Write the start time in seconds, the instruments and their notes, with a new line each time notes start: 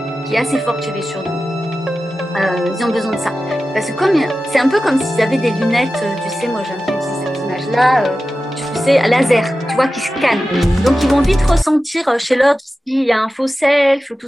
Already playing: grand piano C#3 E4 F#4 D5, ambient pad D3 A4 F#5 A5 E6, violin section E6
0.08 closed hi-hat
0.23 cabasa
0.32 closed hi-hat, cabasa
0.46 cabasa
0.55 synth pluck D5, closed hi-hat
0.70 closed hi-hat, cabasa
0.79 closed hi-hat, cabasa
0.93 cabasa
1.02 closed hi-hat
1.16 cabasa
1.25 grand piano E3 G4 A4 F5, ambient pad F3, closed hi-hat, cabasa
1.38 ambient pad C5 A5, cabasa
1.63 ambient pad G5, cabasa
1.72 closed hi-hat, cabasa
1.87 synth pluck C5, cabasa
1.96 closed hi-hat
2.10 cabasa
2.19 synth pluck C5, closed hi-hat, cabasa
2.34 cabasa
2.43 closed hi-hat
2.57 closed hi-hat, cabasa
2.66 closed hi-hat, cabasa
2.81 cabasa
2.90 closed hi-hat
3.04 cabasa
3.13 grand piano C#3 E4 F#4 D5, ambient pad D3, synth pluck E5, violin section A5, closed hi-hat, cabasa
3.22 ambient pad A4
3.28 cabasa
3.43 ambient pad F#5
3.51 synth pluck D5, cabasa
3.60 closed hi-hat, cabasa
3.68 ambient pad E6
3.74 cabasa
3.83 closed hi-hat
3.98 cabasa
4.07 closed hi-hat, cabasa
4.21 cabasa
4.30 synth pluck C#5, closed hi-hat
4.44 closed hi-hat, cabasa
4.53 closed hi-hat, cabasa
4.68 cabasa
4.77 closed hi-hat
4.91 cabasa
5.00 grand piano E3 G4 A4 F5, ambient pad F3, closed hi-hat, cabasa
5.15 ambient pad C5, cabasa
5.38 ambient pad G5 A5, cabasa
5.47 closed hi-hat, cabasa
5.62 synth pluck C5, cabasa
5.71 closed hi-hat
5.85 cabasa
5.94 synth pluck D5, closed hi-hat, cabasa
6.09 cabasa
6.18 closed hi-hat
6.32 closed hi-hat, cabasa
6.41 closed hi-hat, cabasa
6.56 cabasa
6.65 closed hi-hat
6.79 cabasa
6.88 grand piano C#3 E4 F#4 D5, ambient pad D3, synth pluck D5, closed hi-hat, riser, cabasa
7.03 cabasa
7.14 ambient pad A4
7.26 synth pluck C#5, cabasa
7.34 ambient pad F#5 E6, closed hi-hat, cabasa
7.49 cabasa
7.58 closed hi-hat
7.73 cabasa
7.82 closed hi-hat, cabasa
7.96 cabasa
8.05 synth pluck B4, closed hi-hat
8.20 closed hi-hat, cabasa
8.29 closed hi-hat, cabasa
8.43 cabasa
8.52 closed hi-hat
8.66 cabasa
8.75 grand piano E3 G4 A4 F5, ambient pad F3, closed hi-hat, cabasa
8.84 ambient pad C5
8.90 cabasa
9.13 cabasa
9.22 closed hi-hat, cabasa
9.37 synth pluck E5, cabasa
9.46 closed hi-hat
9.60 cabasa
9.69 synth pluck G5
10.16 snare
10.31 snare
10.54 snare
10.63 analog synth bass D1, violin section A5, kick, closed hi-hat, crash, sub drop, cabasa
10.78 cross-stick, high conga, cabasa
10.86 grand piano C#3 E4 F#4 D5, closed hi-hat
11.01 snare, closed hi-hat, cabasa
11.10 cross-stick, closed hi-hat, cabasa
11.24 analog synth bass D1, closed hi-hat, high conga, cabasa
11.33 grand piano C#4 E4 F#4 D5, closed hi-hat
11.48 grand piano C#4 E4 F#4 D5, closed hi-hat, cabasa
11.57 closed hi-hat, cabasa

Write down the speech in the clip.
qui est assez forte chez les surdoués. ils ont besoin de ça. Parce que comme c'est un peu comme s'ils avaient des lunettes, tu sais, moi j'aime bien utiliser cette image-là, tu sais, laser, tu vois, qui scannent. Mmh. Donc, ils vont vite ressentir euh, chez l'autre s'il y a un faux self, tout